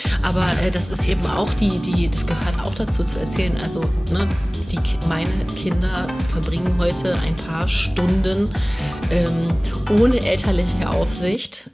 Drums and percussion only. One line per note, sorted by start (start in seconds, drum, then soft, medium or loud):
0.05 kick loud
0.05 tambourine soft
0.05 crash loud
0.05 shaker soft
0.19 shaker soft
0.28 open hi-hat loud
0.28 tambourine medium
0.28 shaker medium
0.42 tambourine medium
0.42 shaker soft
0.52 kick loud
0.52 snare loud
0.52 shaker soft
0.65 low conga medium
0.65 shaker soft
0.75 open hi-hat loud
0.75 tambourine loud
0.75 high conga loud
0.75 shaker medium
0.90 tambourine medium
0.90 shaker soft
1.00 kick loud
1.00 shaker soft
1.13 shaker soft
1.23 open hi-hat loud
1.23 tambourine loud
1.23 high conga medium
1.23 low conga medium
1.23 shaker medium
1.36 tambourine medium
1.36 high woodblock medium
1.36 shaker soft
1.46 kick loud
1.46 snare loud
1.46 tambourine soft
1.46 shaker soft
1.61 shaker soft
1.70 open hi-hat medium
1.70 tambourine medium
1.70 high woodblock medium
1.70 shaker medium
1.84 tambourine soft
1.84 low conga medium
1.84 shaker soft
1.94 kick loud
1.94 tambourine soft
1.94 shaker soft
2.08 shaker soft
2.18 open hi-hat loud
2.18 tambourine medium
2.18 high woodblock medium
2.18 shaker medium
2.31 tambourine medium
2.31 shaker soft
2.41 kick loud
2.41 snare loud
2.41 tambourine soft
2.41 shaker soft
2.55 low conga medium
2.55 high woodblock medium
2.55 shaker soft
2.65 open hi-hat medium
2.65 tambourine medium
2.65 high conga loud
2.65 shaker medium
2.79 tambourine medium
2.79 shaker soft
2.89 kick loud
2.89 tambourine soft
2.89 shaker soft
3.02 high conga medium
3.02 shaker soft
3.12 open hi-hat loud
3.12 tambourine medium
3.12 low conga medium
3.12 shaker medium
3.26 tambourine medium
3.26 shaker soft
3.36 kick loud
3.36 snare loud
3.36 high woodblock medium
3.36 shaker soft
3.50 shaker soft
3.59 open hi-hat loud
3.59 tambourine medium
3.59 high conga loud
3.59 shaker medium
3.72 tambourine soft
3.72 high conga medium
3.72 low conga medium
3.72 shaker soft
3.83 kick loud
3.83 tambourine soft
3.83 shaker soft
3.97 shaker soft
4.07 open hi-hat loud
4.07 tambourine medium
4.07 shaker medium
4.21 tambourine soft
4.21 shaker soft
4.30 kick loud
4.30 snare loud
4.30 shaker soft
4.43 low conga medium
4.43 shaker soft
4.54 open hi-hat loud
4.54 tambourine medium
4.54 high conga loud
4.54 shaker medium
4.67 tambourine medium
4.67 shaker soft
4.78 kick loud
4.78 tambourine soft
4.78 shaker soft
4.92 shaker soft
5.01 open hi-hat loud
5.01 tambourine loud
5.01 high conga medium
5.01 low conga medium
5.01 shaker medium
5.15 tambourine soft
5.15 high woodblock medium
5.15 shaker soft
5.24 kick loud
5.24 snare loud
5.24 tambourine soft
5.24 shaker soft
5.39 shaker soft
5.49 open hi-hat loud
5.49 tambourine medium
5.49 high woodblock medium
5.49 shaker medium
5.62 tambourine soft
5.62 low conga medium
5.62 shaker soft
5.72 kick loud
5.72 tambourine soft
5.72 shaker soft
5.86 shaker soft
5.96 open hi-hat loud
5.96 tambourine medium
5.96 high woodblock medium
5.96 shaker medium
6.09 tambourine soft
6.09 shaker soft
6.19 kick loud
6.19 snare loud
6.19 shaker soft
6.33 low conga medium
6.33 high woodblock medium
6.33 shaker soft
6.43 open hi-hat medium
6.43 tambourine medium
6.43 high conga medium
6.43 shaker medium
6.56 tambourine medium
6.56 shaker soft
6.66 kick loud
6.66 tambourine soft
6.66 shaker soft
6.80 high conga medium
6.80 shaker soft
6.89 open hi-hat loud
6.89 tambourine medium
6.89 low conga medium
6.89 shaker medium
7.04 tambourine soft
7.04 shaker soft
7.14 kick loud
7.14 snare loud
7.14 high woodblock medium
7.14 shaker soft
7.28 shaker soft
7.37 open hi-hat loud
7.37 tambourine medium
7.37 high conga medium
7.37 shaker medium
7.50 tambourine soft
7.50 high conga medium
7.50 low conga medium
7.50 shaker soft
7.61 kick loud
7.61 tambourine soft
7.61 shaker soft
7.75 shaker soft
7.84 open hi-hat loud
7.84 tambourine medium
7.84 shaker medium
7.98 tambourine medium
7.98 shaker soft
8.08 kick loud
8.08 snare loud
8.08 shaker soft
8.22 low conga medium
8.22 shaker soft
8.32 open hi-hat medium
8.32 tambourine medium
8.32 high conga medium
8.32 shaker medium
8.45 tambourine soft
8.45 shaker soft
8.55 kick loud
8.55 shaker soft
8.69 shaker soft
8.79 open hi-hat loud
8.79 tambourine medium
8.79 high conga medium
8.79 low conga medium
8.79 shaker medium
8.93 tambourine soft
8.93 high woodblock medium
8.93 shaker soft
9.03 kick loud
9.03 snare loud
9.03 shaker soft
9.16 shaker soft
9.26 open hi-hat medium
9.26 tambourine medium
9.26 high woodblock medium
9.26 shaker medium
9.40 tambourine soft
9.40 low conga medium
9.40 shaker soft
9.50 kick loud
9.50 tambourine soft
9.50 shaker soft
9.64 shaker soft
9.73 open hi-hat loud
9.73 tambourine medium
9.73 high woodblock medium
9.73 shaker medium
9.87 tambourine soft
9.87 shaker soft
9.97 kick loud
9.97 snare loud
9.97 shaker soft
10.11 low conga medium
10.11 high woodblock medium
10.11 shaker soft
10.21 open hi-hat medium
10.21 tambourine medium
10.21 high conga medium
10.21 shaker medium
10.34 tambourine soft
10.34 shaker soft
10.44 kick loud
10.44 shaker soft
10.58 high conga medium
10.58 shaker soft
10.68 open hi-hat loud
10.68 tambourine medium
10.68 low conga medium
10.68 shaker medium
10.82 tambourine soft
10.82 shaker soft
10.92 kick loud
10.92 snare loud
10.92 high woodblock medium
10.92 shaker soft
11.06 shaker soft
11.14 open hi-hat medium
11.14 tambourine medium
11.14 high conga medium
11.14 shaker medium
11.28 tambourine soft
11.28 high conga medium
11.28 low conga medium
11.28 shaker soft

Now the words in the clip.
Aber ja, das ist eben Fall. auch die, die, das gehört auch dazu zu erzählen. Also, ne, die, meine Kinder verbringen heute ein paar Stunden ähm, ohne elterliche Aufsicht.